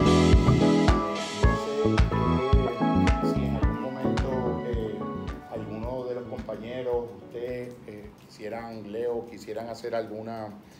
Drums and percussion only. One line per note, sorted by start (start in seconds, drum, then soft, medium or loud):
0.06 open hi-hat loud
0.33 kick loud
0.47 high conga loud
0.61 open hi-hat medium
0.88 kick loud
0.88 clap loud
1.15 open hi-hat loud
1.44 kick loud
1.98 kick loud
1.98 clap medium
2.53 kick loud
3.08 kick loud
3.08 clap loud
3.63 kick loud
4.18 kick loud
4.18 clap loud
4.73 kick medium
5.28 kick loud
5.28 clap loud
5.83 kick loud
6.38 kick loud
6.38 clap loud
6.93 kick loud
7.49 kick loud
7.49 clap loud
8.04 kick loud
8.58 kick loud
8.58 clap loud
9.14 kick loud
9.69 kick loud
9.69 clap loud